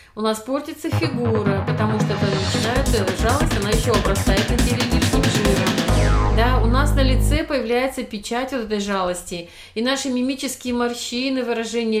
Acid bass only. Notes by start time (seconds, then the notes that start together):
0.92 G#2
1.03 B2
1.25 G#2
1.35 G#2
1.46 D#3
1.56 F#2
1.68 B3
1.78 G#2
1.89 B2
2.11 G#2
2.21 G#2
2.32 D#3
2.43 F#2
2.54 B3
2.64 G#2
2.75 B2
2.97 G#2
3.07 G#2
3.19 D#3
3.29 F#2
3.40 B3
3.51 G#2
3.62 B2
3.84 G#2
3.94 G#2
4.05 D#3
4.15 F#2
4.27 B3
4.37 A2
4.48 C3
4.70 A2
4.80 A2
4.91 E3
5.02 G2
5.13 C4
5.23 A2
5.34 C3
5.56 A2
5.66 A2
5.78 E3
5.88 G#2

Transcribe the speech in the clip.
у нас портится фигура, потому что это начинает, жалость, она еще обрастает на теле лишним жиром да, у нас на лице появляется печать вот этой жалости, и наши мимические морщины, выражение